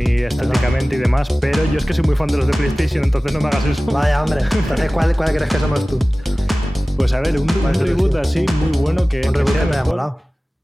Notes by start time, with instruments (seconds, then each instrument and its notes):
0.06 kick, closed hi-hat, tambourine
0.18 closed hi-hat, tambourine
0.31 analog synth bass D2, closed hi-hat, tambourine
0.43 analog synth bass D2, closed hi-hat, tambourine
0.55 kick, snare, clap, closed hi-hat, tambourine
0.68 analog synth bass D2, closed hi-hat, tambourine
0.80 analog synth bass D2, closed hi-hat, tambourine
0.93 analog synth bass D2, closed hi-hat, tambourine
1.05 kick, closed hi-hat, tambourine
1.17 closed hi-hat, tambourine
1.30 analog synth bass D2, closed hi-hat, tambourine
1.42 analog synth bass D2, closed hi-hat, tambourine
1.54 kick, snare, clap, closed hi-hat, tambourine
1.67 analog synth bass D2, closed hi-hat, tambourine
1.79 analog synth bass D1, closed hi-hat, tambourine
1.92 analog synth bass D2, closed hi-hat, tambourine
2.04 kick, closed hi-hat, tambourine
2.16 closed hi-hat, tambourine
2.29 analog synth bass D2, closed hi-hat, tambourine
2.41 analog synth bass D2, closed hi-hat, tambourine
2.54 kick, snare, clap, closed hi-hat, tambourine
2.66 analog synth bass D2, closed hi-hat, tambourine
2.78 analog synth bass D2, closed hi-hat, tambourine
2.91 analog synth bass D2, closed hi-hat, tambourine
3.03 kick, closed hi-hat, tambourine
3.16 closed hi-hat, tambourine
3.28 analog synth bass D1, closed hi-hat, tambourine
3.40 analog synth bass D2, closed hi-hat, tambourine
3.53 kick, snare, clap, closed hi-hat, tambourine
3.65 analog synth bass D2, closed hi-hat, tambourine
3.78 analog synth bass D2, closed hi-hat, tambourine
3.90 analog synth bass D2, closed hi-hat, tambourine
4.02 kick, closed hi-hat, tambourine
4.15 closed hi-hat, tambourine
4.27 analog synth bass G1, closed hi-hat, tambourine
4.40 analog synth bass G1, closed hi-hat, tambourine
4.52 kick, snare, clap, closed hi-hat, tambourine
4.64 analog synth bass G1, closed hi-hat, tambourine
4.77 analog synth bass G1, closed hi-hat, tambourine
4.89 analog synth bass G1, closed hi-hat, tambourine
5.02 kick, closed hi-hat, tambourine
5.14 closed hi-hat, tambourine
5.26 analog synth bass G1, closed hi-hat, tambourine
5.39 analog synth bass G1, closed hi-hat, tambourine
5.51 kick, snare, clap, closed hi-hat, tambourine
5.64 analog synth bass G1, closed hi-hat, tambourine
5.76 analog synth bass G2, closed hi-hat, tambourine
5.88 analog synth bass G1, closed hi-hat, tambourine
6.01 kick, closed hi-hat, tambourine
6.13 closed hi-hat, tambourine
6.26 analog synth bass G1, closed hi-hat, tambourine
6.38 analog synth bass G1, closed hi-hat, tambourine
6.50 kick, snare, clap, closed hi-hat, tambourine
6.63 analog synth bass G1, closed hi-hat, tambourine
6.75 analog synth bass G1, closed hi-hat, tambourine
6.88 analog synth bass G1, closed hi-hat, tambourine
7.00 kick, closed hi-hat, tambourine
7.12 closed hi-hat, tambourine
7.25 analog synth bass G1, closed hi-hat, tambourine
7.37 analog synth bass G1, closed hi-hat, tambourine
7.50 kick, snare, clap, closed hi-hat, tambourine
7.62 analog synth bass G1, closed hi-hat, tambourine
7.74 analog synth bass G2, closed hi-hat, tambourine
7.87 analog synth bass G1, closed hi-hat, tambourine
7.99 kick, closed hi-hat, tambourine
8.11 closed hi-hat, tambourine
8.24 analog synth bass D2, closed hi-hat, tambourine
8.36 analog synth bass D2, closed hi-hat, tambourine
8.49 kick, snare, clap, closed hi-hat, tambourine
8.61 analog synth bass D2, closed hi-hat, tambourine
8.74 analog synth bass D2, closed hi-hat, tambourine
8.86 analog synth bass D2, closed hi-hat, tambourine
8.98 kick, closed hi-hat, tambourine
9.11 closed hi-hat, tambourine
9.23 analog synth bass D2, closed hi-hat, tambourine
9.35 analog synth bass D2, closed hi-hat, tambourine
9.48 kick, snare, clap, closed hi-hat, tambourine
9.60 analog synth bass D2, closed hi-hat, tambourine
9.73 analog synth bass D1, closed hi-hat, tambourine
9.85 analog synth bass D2, closed hi-hat, tambourine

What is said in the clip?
y estéticamente y demás, pero yo es que soy muy fan de los de PlayStation, entonces no me hagas eso. Vaya, hombre. Entonces, ¿cuál, cuál crees que somos tú? Pues a ver, un, reboot así muy bueno que. Un reboot que, te haya molado.